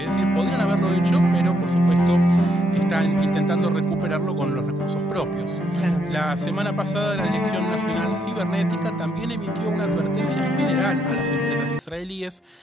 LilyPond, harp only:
\new Staff \with { instrumentName = "Harp" } { \clef bass \time 3/4 \key f \major \tempo 4 = 76 f,8 c8 f8 c8 f8 f,8 | g,8 d8 g,8 d8 g,8 d8 | g,8 d8 f4 d4 | a,8 e'8 a,4 e4 |
g,8 d8 f4 d4 | }